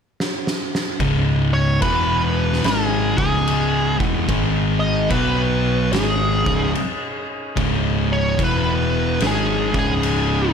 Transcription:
0.20 snare
0.47 snare
0.75 snare
0.99 C#1 C#2 G#2 C#3 G#3 D#4, kick, crash
1.54 C#5
1.81 E1 E2 B2 E3 B3 F#4 B4, kick, crash
2.53 snare
2.63 G#1 G#2 C#3 D#3 G#3 G#4, snare, crash
2.67 D#4
3.16 C#1 C#2 G#2 C#3 G#4, kick
3.47 crash
3.98 E1 E2 B2 E3, kick
4.28 G#1 G#2 D#3 G#3 G#4, kick, crash
4.80 D#5
5.09 B1 B2 F#3 B3 F#4 B4 C#5, kick, crash
5.92 G#1 G#2 D#3 G#3 G#4, snare, crash
5.96 C#4 D#5
6.46 C#1 C#2 G#2 C#3, kick
6.75 crash
7.56 C#1 C#2 G#2 C#3, kick, crash
8.13 C#5
8.38 E1 E2 B2 E3 E4 B4 F#5, kick, crash
8.44 B4
9.20 G#1 G#2 D#3 G#3 C#4 G#4 D#5, snare, crash
9.27 G#4
9.73 C#1 C#2 G#2 C#3, kick
9.79 G#4
10.03 crash

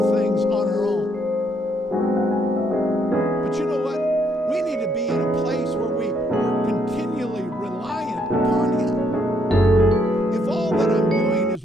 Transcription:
Already playing: F#3 G#3 C4 D#4 F#4 G#4 A4 C5
0.34 C5
0.73 G#4
1.14 C5
1.91 F#3 G#3 B3 D#4 F#4 G#5
1.99 C4
2.17 F#5
2.31 G#5
2.56 E5
2.70 F#3 G#3 C4 D#4 G#4 D#5
3.11 E3 B3 C#4 D#4 G#4
3.93 D#5
4.73 C#5
5.08 E3 B3 C#4 D#4 G#4
5.51 E4 G#4
5.75 G#4 B4
5.90 C#5
6.15 B4 D#5
6.29 B2 F#3 A3 C#4 D#4 G#4 F#5
7.52 B5
7.89 A5
8.18 G#5
8.30 B2 F#3 A3 C#4 D4 A4 F#5
8.40 D#4
8.72 D#5
8.98 C#5
9.12 B2 F#3 A3 C#4 D#4 G#4 C#5
9.50 F#1 E3 F#3 A3 C#4 E4 F#4 G#4 A4
9.77 F#3 A3 C#4 E4 G#4
9.91 B4
10.71 F#3 A3 C#4 E4 G#4
10.80 A4
11.11 C#5

